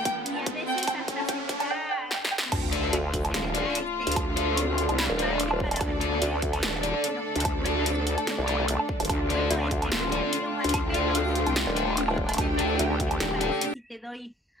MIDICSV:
0, 0, Header, 1, 10, 480
1, 0, Start_track
1, 0, Tempo, 410959
1, 1023, Time_signature, 4, 2, 24, 8
1, 16047, End_track
2, 0, Start_track
2, 0, Title_t, "Violin section"
2, 0, Program_c, 0, 48
2, 61, Note_on_c, 0, 79, 92
2, 353, Note_off_c, 0, 79, 0
2, 431, Note_on_c, 0, 81, 87
2, 715, Note_off_c, 0, 81, 0
2, 782, Note_on_c, 0, 79, 88
2, 1005, Note_off_c, 0, 79, 0
2, 1020, Note_on_c, 0, 79, 101
2, 1313, Note_off_c, 0, 79, 0
2, 1391, Note_on_c, 0, 81, 94
2, 1485, Note_off_c, 0, 81, 0
2, 1501, Note_on_c, 0, 79, 100
2, 1793, Note_off_c, 0, 79, 0
2, 1871, Note_on_c, 0, 81, 90
2, 1965, Note_off_c, 0, 81, 0
2, 1982, Note_on_c, 0, 79, 102
2, 2205, Note_off_c, 0, 79, 0
2, 2223, Note_on_c, 0, 79, 107
2, 2445, Note_off_c, 0, 79, 0
2, 2463, Note_on_c, 0, 79, 96
2, 2685, Note_off_c, 0, 79, 0
2, 2705, Note_on_c, 0, 79, 104
2, 2926, Note_off_c, 0, 79, 0
2, 16047, End_track
3, 0, Start_track
3, 0, Title_t, "Ambient pad"
3, 0, Program_c, 1, 92
3, 0, Note_on_c, 1, 62, 78
3, 0, Note_on_c, 1, 69, 83
3, 0, Note_on_c, 1, 74, 76
3, 1983, Note_off_c, 1, 62, 0
3, 1983, Note_off_c, 1, 69, 0
3, 1983, Note_off_c, 1, 74, 0
3, 2942, Note_on_c, 1, 62, 89
3, 3285, Note_on_c, 1, 74, 96
3, 3863, Note_on_c, 1, 69, 83
3, 10965, Note_on_c, 1, 79, 94
3, 10991, Note_off_c, 1, 74, 0
3, 16047, Note_off_c, 1, 62, 0
3, 16047, Note_off_c, 1, 69, 0
3, 16047, Note_off_c, 1, 79, 0
3, 16047, End_track
4, 0, Start_track
4, 0, Title_t, "Distorted electric guitar"
4, 0, Program_c, 2, 30
4, 3179, Note_on_c, 2, 74, 88
4, 3184, Note_on_c, 2, 69, 73
4, 3189, Note_on_c, 2, 62, 74
4, 3405, Note_off_c, 2, 62, 0
4, 3405, Note_off_c, 2, 69, 0
4, 3405, Note_off_c, 2, 74, 0
4, 4138, Note_on_c, 2, 74, 90
4, 4146, Note_on_c, 2, 69, 73
4, 4150, Note_on_c, 2, 62, 76
4, 4365, Note_off_c, 2, 62, 0
4, 4365, Note_off_c, 2, 69, 0
4, 4365, Note_off_c, 2, 74, 0
4, 5098, Note_on_c, 2, 74, 96
4, 5104, Note_on_c, 2, 69, 69
4, 5110, Note_on_c, 2, 62, 77
4, 5325, Note_off_c, 2, 62, 0
4, 5325, Note_off_c, 2, 69, 0
4, 5325, Note_off_c, 2, 74, 0
4, 6059, Note_on_c, 2, 74, 106
4, 6064, Note_on_c, 2, 69, 70
4, 6070, Note_on_c, 2, 62, 76
4, 6285, Note_off_c, 2, 62, 0
4, 6285, Note_off_c, 2, 69, 0
4, 6285, Note_off_c, 2, 74, 0
4, 7020, Note_on_c, 2, 74, 94
4, 7025, Note_on_c, 2, 69, 76
4, 7028, Note_on_c, 2, 62, 73
4, 7245, Note_off_c, 2, 62, 0
4, 7245, Note_off_c, 2, 69, 0
4, 7245, Note_off_c, 2, 74, 0
4, 7980, Note_on_c, 2, 74, 87
4, 7986, Note_on_c, 2, 69, 74
4, 7990, Note_on_c, 2, 62, 76
4, 8205, Note_off_c, 2, 62, 0
4, 8205, Note_off_c, 2, 69, 0
4, 8205, Note_off_c, 2, 74, 0
4, 8939, Note_on_c, 2, 74, 94
4, 8944, Note_on_c, 2, 69, 75
4, 8950, Note_on_c, 2, 62, 75
4, 9165, Note_off_c, 2, 62, 0
4, 9165, Note_off_c, 2, 69, 0
4, 9165, Note_off_c, 2, 74, 0
4, 9899, Note_on_c, 2, 74, 103
4, 9904, Note_on_c, 2, 69, 90
4, 9909, Note_on_c, 2, 62, 82
4, 10049, Note_off_c, 2, 62, 0
4, 10049, Note_off_c, 2, 69, 0
4, 10049, Note_off_c, 2, 74, 0
4, 10859, Note_on_c, 2, 74, 92
4, 10865, Note_on_c, 2, 69, 74
4, 10871, Note_on_c, 2, 62, 75
4, 11085, Note_off_c, 2, 62, 0
4, 11085, Note_off_c, 2, 69, 0
4, 11085, Note_off_c, 2, 74, 0
4, 11818, Note_on_c, 2, 74, 96
4, 11824, Note_on_c, 2, 69, 72
4, 11830, Note_on_c, 2, 62, 77
4, 12045, Note_off_c, 2, 62, 0
4, 12045, Note_off_c, 2, 69, 0
4, 12045, Note_off_c, 2, 74, 0
4, 12779, Note_on_c, 2, 74, 98
4, 12784, Note_on_c, 2, 69, 70
4, 12790, Note_on_c, 2, 62, 72
4, 13005, Note_off_c, 2, 62, 0
4, 13005, Note_off_c, 2, 69, 0
4, 13005, Note_off_c, 2, 74, 0
4, 13739, Note_on_c, 2, 74, 92
4, 13744, Note_on_c, 2, 69, 77
4, 13751, Note_on_c, 2, 62, 74
4, 13965, Note_off_c, 2, 62, 0
4, 13965, Note_off_c, 2, 69, 0
4, 13965, Note_off_c, 2, 74, 0
4, 14699, Note_on_c, 2, 74, 94
4, 14706, Note_on_c, 2, 69, 74
4, 14711, Note_on_c, 2, 62, 80
4, 14925, Note_off_c, 2, 62, 0
4, 14925, Note_off_c, 2, 69, 0
4, 14925, Note_off_c, 2, 74, 0
4, 15659, Note_on_c, 2, 74, 101
4, 15665, Note_on_c, 2, 69, 73
4, 15669, Note_on_c, 2, 62, 82
4, 15885, Note_off_c, 2, 62, 0
4, 15885, Note_off_c, 2, 69, 0
4, 15885, Note_off_c, 2, 74, 0
4, 16047, End_track
5, 0, Start_track
5, 0, Title_t, "String section"
5, 0, Program_c, 3, 48
5, 0, Note_on_c, 3, 38, 76
5, 0, Note_on_c, 3, 50, 68
5, 0, Note_on_c, 3, 57, 68
5, 0, Note_on_c, 3, 65, 68
5, 0, Note_on_c, 3, 69, 83
5, 1935, Note_off_c, 3, 38, 0
5, 1935, Note_off_c, 3, 69, 0
5, 1936, Note_off_c, 3, 50, 0
5, 1936, Note_off_c, 3, 57, 0
5, 1936, Note_off_c, 3, 65, 0
5, 2942, Note_on_c, 3, 62, 74
5, 2942, Note_on_c, 3, 65, 91
5, 2943, Note_on_c, 3, 57, 81
5, 6769, Note_off_c, 3, 65, 0
5, 6781, Note_on_c, 3, 69, 88
5, 10609, Note_off_c, 3, 69, 0
5, 10622, Note_on_c, 3, 65, 93
5, 14450, Note_off_c, 3, 65, 0
5, 14463, Note_on_c, 3, 67, 89
5, 16047, Note_off_c, 3, 57, 0
5, 16047, Note_off_c, 3, 62, 0
5, 16047, Note_off_c, 3, 67, 0
5, 16047, End_track
6, 0, Start_track
6, 0, Title_t, "Wobble bass"
6, 0, Program_c, 4, 39
6, 3423, Note_on_c, 4, 38, 98
6, 3885, Note_off_c, 4, 38, 0
6, 5952, Note_on_c, 4, 27, 95
6, 6765, Note_off_c, 4, 27, 0
6, 7263, Note_on_c, 4, 38, 98
6, 7725, Note_off_c, 4, 38, 0
6, 9792, Note_on_c, 4, 36, 96
6, 10251, Note_off_c, 4, 36, 0
6, 11103, Note_on_c, 4, 38, 96
6, 11565, Note_off_c, 4, 38, 0
6, 13632, Note_on_c, 4, 27, 97
6, 14445, Note_off_c, 4, 27, 0
6, 14942, Note_on_c, 4, 38, 98
6, 15405, Note_off_c, 4, 38, 0
6, 16047, End_track
7, 0, Start_track
7, 0, Title_t, "Wobble bass"
7, 0, Program_c, 5, 39
7, 2943, Note_on_c, 5, 38, 97
7, 3405, Note_off_c, 5, 38, 0
7, 3902, Note_on_c, 5, 27, 99
7, 4251, Note_off_c, 5, 27, 0
7, 4752, Note_on_c, 5, 38, 97
7, 5691, Note_off_c, 5, 38, 0
7, 5712, Note_on_c, 5, 36, 96
7, 5931, Note_off_c, 5, 36, 0
7, 6783, Note_on_c, 5, 38, 100
7, 7245, Note_off_c, 5, 38, 0
7, 7742, Note_on_c, 5, 27, 98
7, 8091, Note_off_c, 5, 27, 0
7, 8592, Note_on_c, 5, 38, 97
7, 9531, Note_off_c, 5, 38, 0
7, 10512, Note_on_c, 5, 27, 98
7, 10605, Note_off_c, 5, 27, 0
7, 10623, Note_on_c, 5, 38, 96
7, 11085, Note_off_c, 5, 38, 0
7, 11582, Note_on_c, 5, 27, 95
7, 11931, Note_off_c, 5, 27, 0
7, 12432, Note_on_c, 5, 38, 95
7, 13371, Note_off_c, 5, 38, 0
7, 13392, Note_on_c, 5, 36, 98
7, 13612, Note_off_c, 5, 36, 0
7, 14463, Note_on_c, 5, 38, 94
7, 14925, Note_off_c, 5, 38, 0
7, 15423, Note_on_c, 5, 27, 99
7, 15771, Note_off_c, 5, 27, 0
7, 16047, End_track
8, 0, Start_track
8, 0, Title_t, "Riser"
8, 0, Program_c, 6, 103
8, 0, Note_on_c, 6, 60, 77
8, 1982, Note_off_c, 6, 60, 0
8, 16047, End_track
9, 0, Start_track
9, 0, Title_t, "Sub drop"
9, 0, Program_c, 7, 103
9, 2943, Note_on_c, 7, 60, 79
9, 4863, Note_off_c, 7, 60, 0
9, 16047, End_track
10, 0, Start_track
10, 0, Title_t, "Drums"
10, 63, Note_on_c, 9, 36, 105
10, 63, Note_on_c, 9, 42, 80
10, 180, Note_off_c, 9, 36, 0
10, 180, Note_off_c, 9, 42, 0
10, 303, Note_on_c, 9, 42, 55
10, 420, Note_off_c, 9, 42, 0
10, 542, Note_on_c, 9, 42, 81
10, 543, Note_on_c, 9, 36, 105
10, 659, Note_off_c, 9, 36, 0
10, 659, Note_off_c, 9, 42, 0
10, 911, Note_on_c, 9, 42, 49
10, 967, Note_off_c, 9, 42, 0
10, 967, Note_on_c, 9, 42, 67
10, 1022, Note_off_c, 9, 42, 0
10, 1022, Note_on_c, 9, 42, 76
10, 1022, Note_on_c, 9, 77, 75
10, 1023, Note_on_c, 9, 36, 103
10, 1139, Note_off_c, 9, 36, 0
10, 1139, Note_off_c, 9, 42, 0
10, 1139, Note_off_c, 9, 77, 0
10, 1263, Note_on_c, 9, 36, 106
10, 1263, Note_on_c, 9, 42, 51
10, 1379, Note_off_c, 9, 36, 0
10, 1380, Note_off_c, 9, 42, 0
10, 1502, Note_on_c, 9, 42, 80
10, 1503, Note_on_c, 9, 36, 104
10, 1619, Note_off_c, 9, 36, 0
10, 1619, Note_off_c, 9, 42, 0
10, 1743, Note_on_c, 9, 36, 104
10, 1743, Note_on_c, 9, 42, 50
10, 1859, Note_off_c, 9, 36, 0
10, 1860, Note_off_c, 9, 42, 0
10, 1871, Note_on_c, 9, 42, 37
10, 1871, Note_on_c, 9, 77, 52
10, 1988, Note_off_c, 9, 42, 0
10, 1988, Note_off_c, 9, 77, 0
10, 2463, Note_on_c, 9, 38, 69
10, 2580, Note_off_c, 9, 38, 0
10, 2623, Note_on_c, 9, 38, 84
10, 2739, Note_off_c, 9, 38, 0
10, 2783, Note_on_c, 9, 38, 100
10, 2900, Note_off_c, 9, 38, 0
10, 2943, Note_on_c, 9, 36, 121
10, 2943, Note_on_c, 9, 42, 80
10, 2943, Note_on_c, 9, 49, 105
10, 2943, Note_on_c, 9, 77, 81
10, 3060, Note_off_c, 9, 36, 0
10, 3060, Note_off_c, 9, 42, 0
10, 3060, Note_off_c, 9, 49, 0
10, 3060, Note_off_c, 9, 77, 0
10, 3183, Note_on_c, 9, 42, 57
10, 3300, Note_off_c, 9, 42, 0
10, 3423, Note_on_c, 9, 42, 84
10, 3540, Note_off_c, 9, 42, 0
10, 3663, Note_on_c, 9, 36, 62
10, 3663, Note_on_c, 9, 42, 54
10, 3780, Note_off_c, 9, 36, 0
10, 3780, Note_off_c, 9, 42, 0
10, 3792, Note_on_c, 9, 42, 39
10, 3792, Note_on_c, 9, 77, 56
10, 3903, Note_off_c, 9, 42, 0
10, 3903, Note_on_c, 9, 38, 122
10, 3903, Note_on_c, 9, 42, 84
10, 3909, Note_off_c, 9, 77, 0
10, 4020, Note_off_c, 9, 38, 0
10, 4020, Note_off_c, 9, 42, 0
10, 4142, Note_on_c, 9, 42, 56
10, 4259, Note_off_c, 9, 42, 0
10, 4382, Note_on_c, 9, 42, 84
10, 4499, Note_off_c, 9, 42, 0
10, 4752, Note_on_c, 9, 42, 52
10, 4807, Note_off_c, 9, 42, 0
10, 4807, Note_on_c, 9, 42, 67
10, 4863, Note_off_c, 9, 42, 0
10, 4863, Note_on_c, 9, 36, 125
10, 4863, Note_on_c, 9, 42, 80
10, 4863, Note_on_c, 9, 77, 80
10, 4980, Note_off_c, 9, 36, 0
10, 4980, Note_off_c, 9, 42, 0
10, 4980, Note_off_c, 9, 77, 0
10, 5103, Note_on_c, 9, 42, 56
10, 5220, Note_off_c, 9, 42, 0
10, 5343, Note_on_c, 9, 42, 85
10, 5459, Note_off_c, 9, 42, 0
10, 5583, Note_on_c, 9, 42, 56
10, 5700, Note_off_c, 9, 42, 0
10, 5712, Note_on_c, 9, 42, 40
10, 5712, Note_on_c, 9, 77, 55
10, 5823, Note_off_c, 9, 42, 0
10, 5823, Note_on_c, 9, 38, 125
10, 5823, Note_on_c, 9, 42, 86
10, 5828, Note_off_c, 9, 77, 0
10, 5940, Note_off_c, 9, 38, 0
10, 5940, Note_off_c, 9, 42, 0
10, 6063, Note_on_c, 9, 42, 56
10, 6180, Note_off_c, 9, 42, 0
10, 6303, Note_on_c, 9, 42, 83
10, 6419, Note_off_c, 9, 42, 0
10, 6432, Note_on_c, 9, 77, 81
10, 6543, Note_on_c, 9, 36, 66
10, 6549, Note_off_c, 9, 77, 0
10, 6660, Note_off_c, 9, 36, 0
10, 6672, Note_on_c, 9, 42, 51
10, 6672, Note_on_c, 9, 77, 53
10, 6727, Note_off_c, 9, 42, 0
10, 6727, Note_on_c, 9, 42, 68
10, 6782, Note_off_c, 9, 42, 0
10, 6782, Note_off_c, 9, 77, 0
10, 6782, Note_on_c, 9, 42, 80
10, 6782, Note_on_c, 9, 77, 75
10, 6783, Note_on_c, 9, 36, 126
10, 6899, Note_off_c, 9, 42, 0
10, 6899, Note_off_c, 9, 77, 0
10, 6900, Note_off_c, 9, 36, 0
10, 7022, Note_on_c, 9, 42, 54
10, 7139, Note_off_c, 9, 42, 0
10, 7262, Note_on_c, 9, 42, 83
10, 7379, Note_off_c, 9, 42, 0
10, 7502, Note_on_c, 9, 42, 52
10, 7503, Note_on_c, 9, 36, 65
10, 7619, Note_off_c, 9, 42, 0
10, 7620, Note_off_c, 9, 36, 0
10, 7631, Note_on_c, 9, 42, 39
10, 7631, Note_on_c, 9, 77, 53
10, 7742, Note_off_c, 9, 42, 0
10, 7742, Note_on_c, 9, 38, 125
10, 7742, Note_on_c, 9, 42, 83
10, 7748, Note_off_c, 9, 77, 0
10, 7858, Note_off_c, 9, 38, 0
10, 7858, Note_off_c, 9, 42, 0
10, 7982, Note_on_c, 9, 42, 53
10, 8098, Note_off_c, 9, 42, 0
10, 8222, Note_on_c, 9, 42, 82
10, 8338, Note_off_c, 9, 42, 0
10, 8591, Note_on_c, 9, 42, 50
10, 8647, Note_off_c, 9, 42, 0
10, 8647, Note_on_c, 9, 42, 68
10, 8701, Note_off_c, 9, 42, 0
10, 8701, Note_on_c, 9, 42, 76
10, 8701, Note_on_c, 9, 77, 75
10, 8703, Note_on_c, 9, 36, 123
10, 8818, Note_off_c, 9, 42, 0
10, 8818, Note_off_c, 9, 77, 0
10, 8820, Note_off_c, 9, 36, 0
10, 8942, Note_on_c, 9, 42, 55
10, 9059, Note_off_c, 9, 42, 0
10, 9182, Note_on_c, 9, 42, 81
10, 9299, Note_off_c, 9, 42, 0
10, 9422, Note_on_c, 9, 42, 53
10, 9539, Note_off_c, 9, 42, 0
10, 9552, Note_on_c, 9, 42, 36
10, 9552, Note_on_c, 9, 77, 50
10, 9662, Note_off_c, 9, 42, 0
10, 9662, Note_on_c, 9, 38, 126
10, 9662, Note_on_c, 9, 42, 79
10, 9668, Note_off_c, 9, 77, 0
10, 9779, Note_off_c, 9, 38, 0
10, 9779, Note_off_c, 9, 42, 0
10, 9902, Note_on_c, 9, 42, 52
10, 10019, Note_off_c, 9, 42, 0
10, 10143, Note_on_c, 9, 42, 81
10, 10259, Note_off_c, 9, 42, 0
10, 10272, Note_on_c, 9, 77, 74
10, 10383, Note_on_c, 9, 36, 65
10, 10388, Note_off_c, 9, 77, 0
10, 10500, Note_off_c, 9, 36, 0
10, 10512, Note_on_c, 9, 42, 49
10, 10512, Note_on_c, 9, 77, 50
10, 10567, Note_off_c, 9, 42, 0
10, 10567, Note_on_c, 9, 42, 62
10, 10623, Note_off_c, 9, 42, 0
10, 10623, Note_off_c, 9, 77, 0
10, 10623, Note_on_c, 9, 36, 120
10, 10623, Note_on_c, 9, 42, 75
10, 10623, Note_on_c, 9, 77, 75
10, 10740, Note_off_c, 9, 36, 0
10, 10740, Note_off_c, 9, 42, 0
10, 10740, Note_off_c, 9, 77, 0
10, 10863, Note_on_c, 9, 42, 50
10, 10980, Note_off_c, 9, 42, 0
10, 11102, Note_on_c, 9, 42, 78
10, 11219, Note_off_c, 9, 42, 0
10, 11343, Note_on_c, 9, 36, 63
10, 11343, Note_on_c, 9, 42, 50
10, 11459, Note_off_c, 9, 42, 0
10, 11460, Note_off_c, 9, 36, 0
10, 11472, Note_on_c, 9, 42, 36
10, 11472, Note_on_c, 9, 77, 50
10, 11582, Note_off_c, 9, 42, 0
10, 11582, Note_on_c, 9, 38, 120
10, 11582, Note_on_c, 9, 42, 77
10, 11589, Note_off_c, 9, 77, 0
10, 11699, Note_off_c, 9, 38, 0
10, 11699, Note_off_c, 9, 42, 0
10, 11822, Note_on_c, 9, 42, 51
10, 11939, Note_off_c, 9, 42, 0
10, 12062, Note_on_c, 9, 42, 76
10, 12179, Note_off_c, 9, 42, 0
10, 12432, Note_on_c, 9, 42, 47
10, 12487, Note_off_c, 9, 42, 0
10, 12487, Note_on_c, 9, 42, 62
10, 12542, Note_off_c, 9, 42, 0
10, 12542, Note_on_c, 9, 42, 73
10, 12542, Note_on_c, 9, 77, 76
10, 12543, Note_on_c, 9, 36, 115
10, 12659, Note_off_c, 9, 42, 0
10, 12659, Note_off_c, 9, 77, 0
10, 12660, Note_off_c, 9, 36, 0
10, 12782, Note_on_c, 9, 42, 51
10, 12899, Note_off_c, 9, 42, 0
10, 13022, Note_on_c, 9, 42, 80
10, 13138, Note_off_c, 9, 42, 0
10, 13262, Note_on_c, 9, 42, 50
10, 13379, Note_off_c, 9, 42, 0
10, 13391, Note_on_c, 9, 42, 36
10, 13391, Note_on_c, 9, 77, 54
10, 13502, Note_off_c, 9, 42, 0
10, 13502, Note_on_c, 9, 38, 121
10, 13502, Note_on_c, 9, 42, 76
10, 13508, Note_off_c, 9, 77, 0
10, 13619, Note_off_c, 9, 38, 0
10, 13619, Note_off_c, 9, 42, 0
10, 13742, Note_on_c, 9, 42, 50
10, 13859, Note_off_c, 9, 42, 0
10, 13982, Note_on_c, 9, 42, 74
10, 14099, Note_off_c, 9, 42, 0
10, 14111, Note_on_c, 9, 77, 79
10, 14223, Note_on_c, 9, 36, 59
10, 14228, Note_off_c, 9, 77, 0
10, 14340, Note_off_c, 9, 36, 0
10, 14352, Note_on_c, 9, 42, 48
10, 14352, Note_on_c, 9, 77, 52
10, 14407, Note_off_c, 9, 42, 0
10, 14407, Note_on_c, 9, 42, 64
10, 14462, Note_off_c, 9, 42, 0
10, 14462, Note_off_c, 9, 77, 0
10, 14462, Note_on_c, 9, 42, 75
10, 14462, Note_on_c, 9, 77, 80
10, 14463, Note_on_c, 9, 36, 117
10, 14579, Note_off_c, 9, 42, 0
10, 14579, Note_off_c, 9, 77, 0
10, 14580, Note_off_c, 9, 36, 0
10, 14703, Note_on_c, 9, 42, 54
10, 14820, Note_off_c, 9, 42, 0
10, 14943, Note_on_c, 9, 42, 80
10, 15059, Note_off_c, 9, 42, 0
10, 15183, Note_on_c, 9, 36, 60
10, 15183, Note_on_c, 9, 42, 51
10, 15300, Note_off_c, 9, 36, 0
10, 15300, Note_off_c, 9, 42, 0
10, 15311, Note_on_c, 9, 42, 37
10, 15311, Note_on_c, 9, 77, 54
10, 15422, Note_off_c, 9, 42, 0
10, 15422, Note_on_c, 9, 38, 116
10, 15422, Note_on_c, 9, 42, 82
10, 15428, Note_off_c, 9, 77, 0
10, 15539, Note_off_c, 9, 38, 0
10, 15539, Note_off_c, 9, 42, 0
10, 15662, Note_on_c, 9, 42, 51
10, 15779, Note_off_c, 9, 42, 0
10, 15901, Note_on_c, 9, 42, 80
10, 16018, Note_off_c, 9, 42, 0
10, 16047, End_track
0, 0, End_of_file